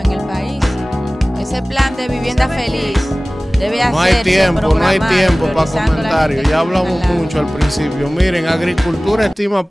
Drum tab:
HH |xxxx-xxxxxxx-xox|xxxx-xxxxxxx-xxx|xxxx-xxxxxxx-xxx|xxxx-xxxxxxx-xxx|
CP |----x-------x---|----x-------x---|----x-------x---|----x-------x---|
SD |----o-------o---|----o-------o---|----o-------o---|----o-------o---|
BD |o---o---o---o---|o---o---o---o---|o---o---o---o---|o---o---o---o---|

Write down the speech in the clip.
en el país. Ah. Ese plan de vivienda ¿Sabe feliz debe No hay tiempo, no hay tiempo para comentarios. Ya hablamos al mucho al principio. Miren, Agricultura estima